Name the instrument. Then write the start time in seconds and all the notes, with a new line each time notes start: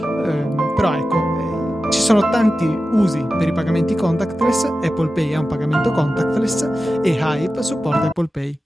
grand piano
Already playing: A1 A3 C4 E4 E5 C6 E6
0.03 A3 C4 E4 D5 D6
0.43 A3 C4 E4
0.59 C5 C6
0.77 A3 C4 E4 B4 B5
1.12 E2 C5 A5 C6
1.51 A3 C4 E4
1.84 A3 C4 D5 D6
1.88 E4
2.22 A3 C4 E4 E5 C6 E6
2.60 A3 C4 E4
2.97 A3 C4 E4
3.31 F2 D5 D6
3.69 A3 C4 A4
4.06 A3 C4 A4
4.41 A3 C4 A4 C5 A5 C6
4.87 A3 C4 A4
5.33 A3 C4 A4
5.73 C2 F5 C6 F6
6.15 A3 C4 A4
6.50 A3 C4 A4
6.85 A3 C4 A4
7.21 A3 C4 A4
7.58 A3 C4 A4
7.92 G#1 E5 B5 E6